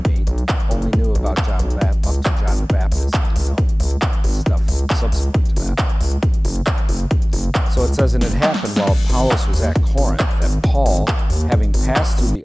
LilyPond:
<<
  \new Staff \with { instrumentName = "Analog synth bass" } { \clef bass \time 4/4 \key gis \minor \tempo 4 = 136 r8 b,,8 r8 fis,,8 r8 b,,8 r8 b,,8 | r8 cis,8 r8 gis,,8 r8 cis,8 r8 cis,8 | r8 cis,8 r8 gis,,8 r8 cis,8 r8 cis,8 | r8 fis,,8 r8 cis,8 r8 fis,,8 r8 fis,,8 |
r8 fis,,8 r8 cis,8 r8 fis,,8 r4 | r8 gis,,8 r8 dis,8 r8 gis,,8 r8 gis,,8 | r8 gis,,8 r8 dis,8 r8 gis,,8 r8 gis,,8 | }
  \new DrumStaff \with { instrumentName = "Drums" } \drummode { \time 4/4 <hh bd>16 hh16 hh16 hh16 <hc hh bd>16 hh16 hh16 hh16 <hh bd>16 hh16 hh16 hh16 <hc hh bd>16 hh16 hh16 hh16 | <hh bd>16 hh16 hho16 hh16 <hc hh bd>16 hh16 hho16 hh16 <hh bd>16 hh16 hho16 hh16 <hc hh bd>16 hh16 hho16 hh16 | <hh bd>16 hh16 hho16 hh16 <hc hh bd>16 hh16 hho16 hh16 <hh bd>16 hh16 hho16 hh16 <hc hh bd>16 hh16 hho16 hh16 | <hh bd>16 hh16 hho16 hh16 <hc hh bd>16 hh16 hho16 hh16 <hh bd>16 hh16 hho16 hh16 <hc hh bd>16 hh16 hho16 hh16 |
<hh bd>16 hh16 hho16 hh16 <hc hh bd>16 hh16 hho16 hh16 <hh bd>16 hh16 <hho sn>16 hh16 <hc hh sn>16 <hh sn>16 hho16 sn16 | <cymc hh bd>16 hh16 hho16 hh16 <hc hh bd>16 hh16 hho16 hh16 <hh bd>16 hh16 hho16 hh16 <hc hh bd>16 hh16 hho16 hh16 | <hh bd>16 hh16 hho16 hh16 <hc hh bd>16 hh16 hho16 hh16 <hh bd>16 hh16 hho16 hh16 <hc hh bd>16 hh16 hho16 hh16 | }
>>